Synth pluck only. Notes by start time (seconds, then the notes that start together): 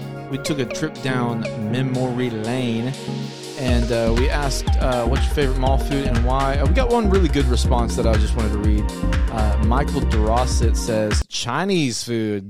Already playing: A#4
0.46 C5
0.70 C#5
1.45 C#5
3.68 D#5
4.18 A#5
4.67 G5
4.92 G5
5.17 G5
5.67 F5
5.91 D#5
6.06 D#5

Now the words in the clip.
We took a trip down memory lane and uh, we asked uh, what's your favorite mall food and why. Uh, we got one really good response that I just wanted to read. Uh, Michael Dorosset says Chinese food.